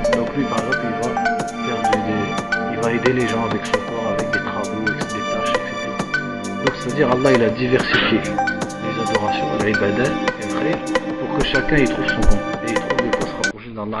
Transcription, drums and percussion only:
0.05 shaker medium
0.13 cross-stick medium
0.13 shaker medium
0.27 kick medium
0.58 kick loud
0.58 shaker medium
0.72 claves medium
1.03 shaker medium
1.25 claves medium
1.39 kick loud
1.39 shaker medium
1.48 shaker medium
1.85 shaker medium
1.93 cross-stick loud
1.93 shaker medium
2.38 kick loud
2.38 shaker medium
2.52 claves medium
2.83 shaker medium
3.06 kick loud
3.06 cross-stick loud
3.06 claves soft
3.20 shaker medium
3.28 shaker medium
3.51 kick loud
3.65 shaker medium
3.74 cross-stick loud
3.74 shaker medium
3.88 kick medium
4.19 kick loud
4.19 shaker medium
4.33 claves medium
4.64 shaker medium
4.87 claves soft
5.01 kick loud
5.01 shaker medium
5.09 shaker soft
5.46 shaker soft
5.54 cross-stick loud
5.54 shaker medium
5.99 kick loud
5.99 shaker soft
6.14 claves medium
6.44 shaker medium
6.67 kick loud
6.67 cross-stick loud
6.67 claves soft
6.81 shaker medium
6.89 shaker soft
7.12 kick loud
7.26 shaker soft
7.35 cross-stick loud
7.35 shaker soft
7.49 kick medium
7.79 kick loud
7.79 shaker soft
7.94 claves medium
8.25 shaker medium
8.47 claves soft
8.61 kick loud
8.61 shaker medium
8.70 shaker medium
9.06 shaker medium
9.15 cross-stick medium
9.15 shaker medium
9.60 kick loud
9.60 shaker medium
9.74 claves medium
10.05 shaker medium
10.28 kick medium
10.28 cross-stick loud
10.28 claves medium
10.42 shaker medium
10.50 shaker medium
10.73 kick loud
10.87 shaker medium
10.95 cross-stick medium
10.95 shaker medium
11.10 kick medium
11.40 kick loud
11.40 shaker medium
11.55 claves medium
11.77 shaker soft
11.86 shaker medium
12.08 claves medium
12.23 kick loud
12.23 shaker medium
12.31 shaker medium
12.53 kick medium
12.68 shaker medium
12.76 cross-stick medium
12.76 shaker medium
12.90 cross-stick medium
12.99 cross-stick medium
13.13 cross-stick medium
13.13 shaker soft
13.21 kick loud
13.21 shaker medium
13.44 open hi-hat medium
13.44 claves medium

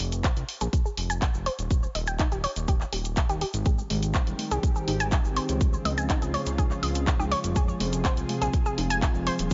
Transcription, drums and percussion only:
0.12 closed hi-hat soft
0.12 shaker medium
0.24 kick loud
0.24 clap loud
0.24 closed hi-hat medium
0.24 shaker medium
0.37 closed hi-hat soft
0.37 shaker soft
0.49 open hi-hat medium
0.61 closed hi-hat soft
0.61 shaker medium
0.73 kick loud
0.73 closed hi-hat medium
0.73 shaker medium
0.86 shaker soft
0.97 open hi-hat loud
1.10 closed hi-hat soft
1.10 shaker medium
1.22 kick loud
1.22 clap loud
1.22 closed hi-hat medium
1.22 shaker medium
1.34 shaker soft
1.46 open hi-hat medium
1.59 closed hi-hat soft
1.59 shaker medium
1.71 kick loud
1.71 closed hi-hat medium
1.71 shaker medium
1.83 shaker soft
1.95 open hi-hat loud
2.07 closed hi-hat soft
2.07 shaker medium
2.19 kick loud
2.19 clap loud
2.19 closed hi-hat medium
2.19 shaker medium
2.32 closed hi-hat soft
2.32 shaker soft
2.44 open hi-hat medium
2.56 closed hi-hat soft
2.56 shaker medium
2.68 kick loud
2.68 closed hi-hat medium
2.68 shaker medium
2.81 clap soft
2.81 shaker soft
2.93 open hi-hat loud
3.05 closed hi-hat soft
3.05 shaker medium
3.16 kick loud
3.16 clap loud
3.16 closed hi-hat medium
3.16 shaker medium
3.29 closed hi-hat soft
3.29 shaker soft
3.41 open hi-hat medium
3.54 closed hi-hat soft
3.54 shaker medium
3.65 kick loud
3.65 closed hi-hat medium
3.65 shaker medium
3.79 shaker soft
3.90 open hi-hat loud
3.90 low conga medium
4.03 closed hi-hat soft
4.03 shaker medium
4.14 kick loud
4.14 clap loud
4.14 closed hi-hat medium
4.14 shaker medium
4.27 closed hi-hat soft
4.27 shaker soft
4.39 open hi-hat medium
4.39 low conga medium
4.51 closed hi-hat soft
4.51 shaker medium
4.63 kick loud
4.63 closed hi-hat medium
4.63 shaker medium
4.76 shaker soft
4.88 open hi-hat loud
4.88 high conga medium
5.00 closed hi-hat soft
5.00 shaker medium
5.12 kick loud
5.12 clap loud
5.12 closed hi-hat medium
5.12 high conga medium
5.12 shaker medium
5.25 shaker soft
5.36 open hi-hat medium
5.49 closed hi-hat soft
5.49 shaker medium
5.61 kick loud
5.61 closed hi-hat medium
5.61 shaker medium
5.73 shaker soft
5.85 open hi-hat medium
5.85 low conga medium
5.98 closed hi-hat soft
5.98 shaker medium
6.10 kick loud
6.10 clap loud
6.10 closed hi-hat medium
6.10 shaker medium
6.22 closed hi-hat soft
6.22 shaker soft
6.34 open hi-hat medium
6.34 low conga medium
6.46 closed hi-hat soft
6.46 shaker medium
6.58 kick loud
6.58 closed hi-hat medium
6.58 high conga medium
6.58 shaker medium
6.71 clap soft
6.71 shaker soft
6.83 open hi-hat loud
6.95 closed hi-hat soft
6.95 shaker medium
7.07 kick loud
7.07 clap loud
7.07 closed hi-hat medium
7.07 high conga medium
7.07 shaker medium
7.20 high conga medium
7.20 shaker soft
7.32 open hi-hat medium
7.44 closed hi-hat soft
7.44 shaker medium
7.56 kick loud
7.56 closed hi-hat medium
7.56 shaker medium
7.69 shaker soft
7.80 open hi-hat medium
7.80 low conga medium
7.93 closed hi-hat medium
7.93 shaker medium
8.05 kick loud
8.05 clap loud
8.05 closed hi-hat medium
8.05 shaker medium
8.17 closed hi-hat soft
8.17 shaker soft
8.29 open hi-hat medium
8.29 low conga medium
8.42 closed hi-hat medium
8.42 shaker medium
8.53 kick loud
8.53 closed hi-hat medium
8.53 shaker medium
8.66 shaker soft
8.78 open hi-hat loud
8.78 high conga medium
8.90 closed hi-hat medium
8.90 shaker medium
9.02 kick loud
9.02 clap loud
9.02 closed hi-hat medium
9.02 high conga medium
9.02 shaker medium
9.15 shaker soft
9.27 open hi-hat medium
9.39 closed hi-hat medium
9.39 shaker medium

